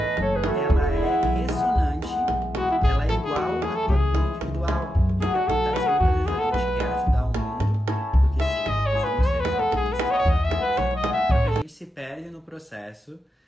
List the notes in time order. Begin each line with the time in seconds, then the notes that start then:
Already playing: E3 A3 C#4 E4 B4 D#5
0.04 davul high
0.17 F#1, davul high
0.21 A4 C#5
0.35 G#4 B4
0.44 E3 A3 C#4 E4, davul high
0.48 F#4 A4
0.58 davul high
0.69 E1 E4, davul low
0.74 G#4
0.79 F#4 A4
0.84 davul high
0.88 E4 G#4
0.96 E3 G#3 B3 E4
1.23 B1, davul high
1.36 davul high
1.49 E3 G#3 B3 E4, davul high
1.63 davul high
1.75 E2, davul low
2.02 E3 G#3 B3 E4, davul high
2.28 B1, davul high
2.42 davul high
2.55 E3 G#3 B3 E4 F#4, davul high
2.69 E4, davul high
2.81 A1 G#4, davul low
3.09 E3 A3 C#4 E4 A4, davul high
3.25 G#4
3.35 E2 F#4, davul high
3.50 davul high
3.62 E3 A3 C#4 E4 G#4, davul high
3.75 A4, davul high
3.88 C#2 G#4, davul low
4.15 E3 G#3 C#4 E4, davul high
4.41 C#2, davul high
4.55 davul high
4.68 E3 G#3 C#4 E4, davul high
4.82 davul high
4.95 F#2, davul low
5.09 davul high
5.21 F#3 A3 C#4 F#4 G#4, davul high
5.35 F#4, davul high
5.48 B1 A4, davul high
5.64 davul high
5.73 F#3 A3 C#4 F#4 B4, davul high
5.87 G#4, davul high
5.99 E2 F#4, davul low
6.26 G#3 B3 G#4, davul high
6.30 E4 G#4
6.39 A4
6.52 B1 B4, davul high
6.68 davul high
6.80 G#3 B3 E4 G#4, davul high
6.95 davul high
7.06 A1, davul low
7.34 A3 C#4 E4 A4, davul high
7.60 G#2, davul high
7.74 davul high
7.87 A3 C#4 E4 A4, davul high
8.13 C#2, davul low
8.40 G#3 C#4 E4 G#4 E5, davul high
8.66 G#1 D#5, davul high
8.79 davul high
8.86 C#5
8.92 G#3 C#4 E4 G#4
9.04 B4, davul high
9.18 E2 C#5, davul low
9.40 B4
9.45 G#3 B3 E4 G#4, davul high
9.59 A4, davul high
9.72 B1 G#4, davul high
9.86 davul high
9.93 B4
9.98 G#3 B3 E4 G#4, davul high
10.11 C#5 D#5, davul high
10.18 C#5
10.25 E2 D#5, davul low
10.44 E5
10.50 G#3 B3 E4 G#4, davul high
10.61 B4
10.77 B1 C#5, davul high
10.91 davul high
10.96 D#5
11.03 G#3 B3 E4 G#4, davul high
11.13 E5
11.18 davul high
11.29 A1 C#5, davul low
11.48 A4
11.55 A3 C#4 E4 A4, davul high